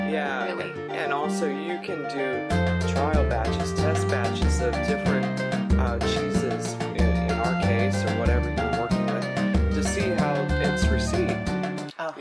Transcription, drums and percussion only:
2.50 pandeiro medium
2.50 tamborim medium
2.50 shaker medium
2.50 surdo medium
2.67 pandeiro soft
2.67 tamborim medium
2.67 shaker soft
2.81 pandeiro medium
2.81 shaker medium
2.96 pandeiro medium
2.96 tamborim medium
2.96 shaker medium
3.14 pandeiro medium
3.14 shaker medium
3.14 surdo loud
3.31 pandeiro soft
3.31 shaker soft
3.45 pandeiro medium
3.45 tamborim medium
3.60 pandeiro medium
3.60 tamborim medium
3.60 shaker medium
3.78 pandeiro medium
3.78 shaker medium
3.78 surdo medium
3.95 pandeiro soft
3.95 tamborim medium
3.95 shaker soft
4.09 pandeiro medium
4.24 pandeiro medium
4.24 tamborim medium
4.24 shaker medium
4.42 pandeiro loud
4.42 tamborim medium
4.42 shaker medium
4.42 surdo loud
4.59 pandeiro soft
4.59 shaker soft
4.73 pandeiro medium
4.73 tamborim medium
4.73 shaker medium
4.88 pandeiro medium
4.88 shaker medium
5.06 pandeiro medium
5.06 tamborim medium
5.06 shaker medium
5.06 surdo medium
5.23 pandeiro soft
5.23 tamborim medium
5.23 shaker soft
5.37 pandeiro medium
5.37 shaker medium
5.52 pandeiro medium
5.52 tamborim medium
5.52 shaker medium
5.70 pandeiro medium
5.70 shaker medium
5.70 surdo loud
5.87 pandeiro soft
5.87 shaker soft
6.01 pandeiro medium
6.01 tamborim medium
6.16 pandeiro medium
6.16 tamborim medium
6.16 shaker medium
6.34 pandeiro medium
6.34 shaker medium
6.34 surdo medium
6.51 pandeiro soft
6.51 tamborim medium
6.51 shaker soft
6.65 pandeiro medium
6.80 pandeiro medium
6.80 tamborim medium
6.80 shaker medium
6.99 pandeiro medium
6.99 tamborim medium
6.99 shaker loud
6.99 surdo loud
7.15 pandeiro soft
7.15 shaker soft
7.29 pandeiro medium
7.29 tamborim medium
7.44 pandeiro medium
7.44 shaker medium
7.62 pandeiro medium
7.62 tamborim medium
7.62 shaker medium
7.62 surdo medium
7.79 pandeiro soft
7.79 tamborim medium
7.79 shaker soft
7.93 pandeiro medium
7.93 shaker medium
8.07 pandeiro medium
8.07 tamborim medium
8.07 shaker medium
8.26 pandeiro medium
8.26 shaker medium
8.26 surdo loud
8.43 pandeiro soft
8.43 shaker soft
8.58 pandeiro medium
8.58 tamborim medium
8.73 pandeiro medium
8.73 tamborim medium
8.73 shaker medium
8.91 pandeiro medium
8.91 shaker medium
8.91 surdo medium
9.08 pandeiro soft
9.08 tamborim medium
9.08 shaker soft
9.22 pandeiro medium
9.37 pandeiro medium
9.37 tamborim medium
9.37 shaker medium
9.55 pandeiro medium
9.55 tamborim medium
9.55 shaker medium
9.55 surdo loud
9.71 pandeiro soft
9.71 shaker soft
9.85 pandeiro medium
9.85 tamborim medium
10.00 pandeiro medium
10.00 shaker medium
10.18 pandeiro medium
10.18 tamborim medium
10.18 shaker medium
10.18 surdo medium
10.35 pandeiro soft
10.35 tamborim medium
10.35 shaker soft
10.49 pandeiro medium
10.49 shaker medium
10.49 surdo medium
10.64 pandeiro medium
10.64 tamborim medium
10.64 shaker medium
10.82 pandeiro medium
10.82 shaker medium
10.82 surdo loud
10.99 pandeiro soft
10.99 shaker soft
11.14 pandeiro medium
11.14 tamborim medium
11.29 pandeiro medium
11.29 tamborim medium
11.29 shaker medium
11.47 pandeiro medium
11.47 shaker medium
11.47 surdo medium
11.63 pandeiro soft
11.63 tamborim medium
11.63 shaker soft
11.78 pandeiro medium
11.78 shaker medium

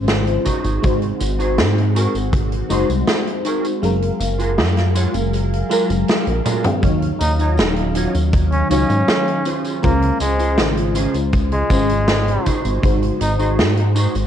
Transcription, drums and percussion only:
0.07 snare loud
0.07 closed hi-hat medium
0.07 tambourine soft
0.27 closed hi-hat soft
0.45 kick medium
0.45 closed hi-hat loud
0.45 tambourine medium
0.64 closed hi-hat medium
0.64 tambourine soft
0.83 kick loud
0.83 closed hi-hat medium
0.83 tambourine soft
1.02 closed hi-hat medium
1.20 closed hi-hat medium
1.20 tambourine medium
1.40 closed hi-hat medium
1.40 tambourine soft
1.58 snare loud
1.58 closed hi-hat medium
1.58 tambourine soft
1.78 closed hi-hat soft
1.96 closed hi-hat loud
1.96 tambourine medium
2.15 closed hi-hat medium
2.15 tambourine soft
2.33 kick loud
2.33 closed hi-hat medium
2.33 tambourine soft
2.52 closed hi-hat medium
2.70 closed hi-hat loud
2.70 tambourine medium
2.90 closed hi-hat medium
2.90 tambourine soft
3.08 snare loud
3.08 closed hi-hat medium
3.08 tambourine soft
3.27 closed hi-hat medium
3.45 closed hi-hat medium
3.45 tambourine medium
3.65 closed hi-hat medium
3.65 tambourine soft
3.83 closed hi-hat medium
3.83 tambourine soft
4.02 closed hi-hat medium
4.21 closed hi-hat medium
4.21 tambourine medium
4.40 closed hi-hat medium
4.40 tambourine soft
4.58 snare loud
4.58 closed hi-hat medium
4.58 tambourine soft
4.77 snare soft
4.77 closed hi-hat medium
4.96 closed hi-hat loud
4.96 tambourine medium
5.14 closed hi-hat medium
5.14 tambourine soft
5.33 closed hi-hat medium
5.33 tambourine soft
5.53 closed hi-hat medium
5.71 closed hi-hat loud
5.71 tambourine medium
5.90 closed hi-hat medium
5.90 tambourine soft
6.08 snare loud
6.08 closed hi-hat medium
6.08 tambourine soft
6.27 closed hi-hat medium
6.45 closed hi-hat loud
6.45 high tom medium
6.45 tambourine medium
6.64 closed hi-hat medium
6.64 mid tom medium
6.64 tambourine soft
6.83 kick loud
6.83 closed hi-hat medium
6.83 tambourine soft
7.02 closed hi-hat medium
7.21 closed hi-hat loud
7.21 tambourine medium
7.39 closed hi-hat medium
7.39 tambourine soft
7.57 snare loud
7.57 closed hi-hat medium
7.57 tambourine soft
7.76 closed hi-hat medium
7.95 closed hi-hat loud
7.95 tambourine medium
8.15 closed hi-hat medium
8.15 tambourine soft
8.33 kick loud
8.33 closed hi-hat medium
8.33 tambourine soft
8.52 closed hi-hat medium
8.71 closed hi-hat loud
8.71 tambourine medium
8.90 closed hi-hat soft
8.90 tambourine soft
9.08 snare loud
9.08 closed hi-hat medium
9.08 tambourine soft
9.28 closed hi-hat medium
9.45 closed hi-hat loud
9.45 tambourine medium
9.64 closed hi-hat medium
9.64 tambourine soft
9.83 kick loud
9.83 closed hi-hat medium
9.83 tambourine soft
10.02 closed hi-hat medium
10.20 closed hi-hat medium
10.20 tambourine medium
10.39 closed hi-hat medium
10.39 tambourine soft
10.58 snare loud
10.58 closed hi-hat medium
10.58 tambourine soft
10.77 closed hi-hat medium
10.95 closed hi-hat loud
10.95 tambourine medium
11.14 closed hi-hat medium
11.14 tambourine soft
11.33 kick loud
11.33 closed hi-hat medium
11.33 tambourine soft
11.52 closed hi-hat medium
11.70 kick loud
11.70 closed hi-hat loud
11.70 tambourine medium
11.89 closed hi-hat medium
11.89 tambourine soft
12.08 snare loud
12.08 closed hi-hat medium
12.08 tambourine soft
12.28 closed hi-hat medium
12.46 kick medium
12.46 closed hi-hat loud
12.46 tambourine medium
12.65 closed hi-hat medium
12.65 tambourine soft
12.83 kick loud
12.83 closed hi-hat medium
12.83 tambourine soft
13.03 closed hi-hat medium
13.21 closed hi-hat loud
13.21 tambourine medium
13.39 closed hi-hat medium
13.39 tambourine soft
13.59 snare loud
13.59 closed hi-hat medium
13.59 tambourine soft
13.77 closed hi-hat medium
13.96 closed hi-hat loud
13.96 tambourine medium
14.15 closed hi-hat medium
14.15 tambourine soft

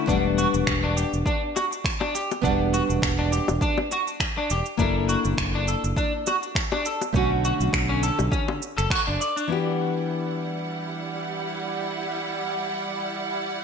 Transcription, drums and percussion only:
0.08 kick medium
0.08 shaker soft
0.38 shaker medium
0.54 shaker soft
0.67 finger snap medium
0.67 kick loud
0.67 shaker soft
0.97 shaker medium
1.13 shaker soft
1.26 kick loud
1.26 shaker soft
1.56 high bongo medium
1.56 shaker medium
1.73 shaker soft
1.85 finger snap medium
1.85 kick loud
1.85 shaker soft
2.01 high bongo medium
2.15 shaker medium
2.31 high bongo medium
2.31 shaker soft
2.43 kick medium
2.43 shaker soft
2.74 shaker medium
2.90 shaker soft
3.02 finger snap medium
3.02 kick medium
3.02 shaker soft
3.33 shaker medium
3.48 high bongo medium
3.48 shaker soft
3.61 kick loud
3.61 shaker soft
3.78 high bongo medium
3.91 shaker medium
4.07 shaker soft
4.20 finger snap medium
4.20 kick medium
4.20 shaker soft
4.50 shaker medium
4.66 shaker soft
4.79 kick medium
4.79 shaker soft
5.09 shaker medium
5.25 shaker soft
5.38 finger snap loud
5.38 kick medium
5.38 shaker soft
5.68 shaker medium
5.84 shaker soft
5.97 kick loud
5.97 shaker soft
6.27 high bongo medium
6.27 shaker medium
6.43 shaker soft
6.55 finger snap medium
6.55 kick medium
6.55 shaker soft
6.72 high bongo medium
6.86 shaker medium
7.01 high bongo medium
7.01 shaker soft
7.14 kick loud
7.14 shaker soft
7.45 shaker medium
7.61 shaker soft
7.73 finger snap loud
7.73 kick loud
7.73 shaker soft
8.03 shaker medium
8.19 high bongo medium
8.19 shaker soft
8.32 kick loud
8.32 shaker soft
8.48 high bongo medium
8.62 shaker medium
8.78 finger snap soft
8.78 shaker soft
8.90 finger snap loud
8.90 kick loud
8.90 shaker soft
9.21 shaker medium
9.37 shaker soft
9.80 shaker medium

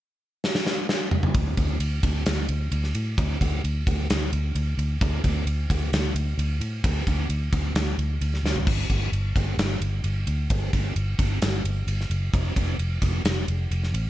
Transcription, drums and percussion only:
0.44 snare medium
0.55 snare medium
0.67 snare medium
0.89 snare medium
1.11 mid tom loud
1.23 mid tom loud
1.34 kick loud
1.34 ride loud
1.57 kick medium
1.57 ride medium
1.80 ride loud
2.03 kick loud
2.03 ride medium
2.26 snare loud
2.26 ride loud
2.49 ride medium
2.72 ride loud
2.84 snare soft
2.95 ride medium
3.18 kick loud
3.18 ride loud
3.41 kick medium
3.41 ride medium
3.65 ride medium
3.87 kick medium
3.87 ride medium
4.10 snare loud
4.10 ride medium
4.33 ride medium
4.56 ride medium
4.79 ride medium
5.01 kick loud
5.01 ride loud
5.24 kick medium
5.24 ride medium
5.47 ride medium
5.70 kick medium
5.70 ride medium
5.93 snare loud
5.93 ride loud
6.16 ride medium
6.39 ride loud
6.61 ride medium
6.84 kick loud
6.84 ride loud
7.07 kick medium
7.07 ride medium
7.30 ride loud
7.53 kick medium
7.53 ride medium
7.75 snare loud
7.75 ride loud
7.99 ride medium
8.21 ride medium
8.34 snare soft
8.46 snare medium
8.56 floor tom medium
8.67 kick loud
8.67 crash loud
8.90 kick medium
8.90 ride medium
9.13 ride medium
9.36 kick medium
9.36 ride medium
9.59 snare loud
9.59 ride loud
9.82 ride medium
10.04 ride medium
10.27 ride medium
10.50 kick loud
10.50 ride loud
10.73 kick medium
10.73 ride medium
10.96 ride medium
11.19 kick medium
11.19 ride medium
11.42 snare loud
11.42 ride loud
11.65 ride medium
11.88 ride loud
12.01 snare soft
12.11 ride medium
12.34 kick loud
12.34 ride loud
12.56 kick medium
12.56 ride medium
12.79 ride medium
13.02 kick medium
13.02 ride medium
13.25 snare loud
13.25 ride loud
13.48 ride medium
13.71 ride medium
13.84 snare soft
13.94 ride medium

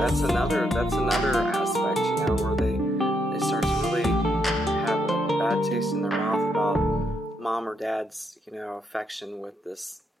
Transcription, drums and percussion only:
0.09 kick loud
0.09 closed hi-hat medium
0.29 kick loud
0.29 closed hi-hat medium
0.50 closed hi-hat medium
0.71 kick medium
0.71 closed hi-hat medium
1.13 clap loud
1.13 closed hi-hat medium
1.33 closed hi-hat medium
1.54 closed hi-hat medium
1.75 closed hi-hat medium
1.96 closed hi-hat medium
2.17 closed hi-hat medium
2.27 kick medium
2.38 closed hi-hat medium
2.58 kick medium
3.63 kick loud
3.63 closed hi-hat medium
3.63 crash loud
3.84 closed hi-hat medium
4.04 kick medium
4.04 closed hi-hat medium
4.46 clap loud
4.46 closed hi-hat medium
4.67 closed hi-hat medium
4.87 closed hi-hat medium
5.09 closed hi-hat medium
5.29 closed hi-hat medium
5.50 closed hi-hat medium
5.71 closed hi-hat medium
6.13 clap loud
6.13 closed hi-hat medium
6.33 closed hi-hat medium
6.54 closed hi-hat medium
6.75 kick loud
6.75 crash medium

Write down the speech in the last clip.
that's another that's another aspect you know where they they start to really have a bad taste in their mouth about mom or dad's you know affection with this